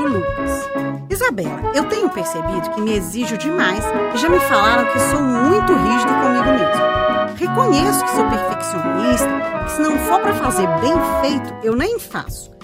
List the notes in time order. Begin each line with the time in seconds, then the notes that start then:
0.04 A1 C#5
0.38 A3 C#4 E4 G#4
0.75 C#2 A3 C#4 E4 G#4
1.10 B1
1.44 A3 B3 D#4 F#4
1.63 A4
1.79 B1 A3 B3 D#4 F#4 G#4
2.01 F#4
2.15 E2 E4
2.51 G#3 B3 E4 G#4
2.86 G#2 G#3 B3 E4 G#4
3.22 E2 D#4
3.58 B3 D#4 E4 G#4
3.82 A4
3.93 B1 B3 D#4 E4 G#4
4.14 B4
4.28 A1 C#4 C#5
4.64 A3 C#4 E4 G#4
4.99 C#2 A3 C#4 E4 G#4
5.34 F#1 F#4
5.69 A3 C#4 E4 F#4
5.89 B4
6.04 A1 A3 C#4 E4 F#4 A4
6.24 C#5
6.38 B1 A3 B3 E4 F#4 G#4 D#5
6.72 B1 A3 B3 D#4 F#4
7.08 G#1 A3 B3 D#4 F#4
7.43 F#1 F#4
7.78 A3 C#4 E4 F#4
8.00 B4
8.13 G#1 A3 C#4 E4 F#4 A4
8.31 C#5
8.48 A1 E4
8.84 A3 C#4 E4 G#4
9.03 D#5
9.19 A1 A3 C#4 E4 G#4 C#5
9.38 E5
9.53 B1 D#4
9.89 A3 B3 D#4 F#4
10.06 A4
10.23 D#2 A3 B3 D#4 F#4 G#4
10.44 F#4
10.57 E2 B3 E4
10.94 G#3 B3 C#4 E4 G#4
11.28 G#2 G#3 B3 E4 G#4
11.66 C#2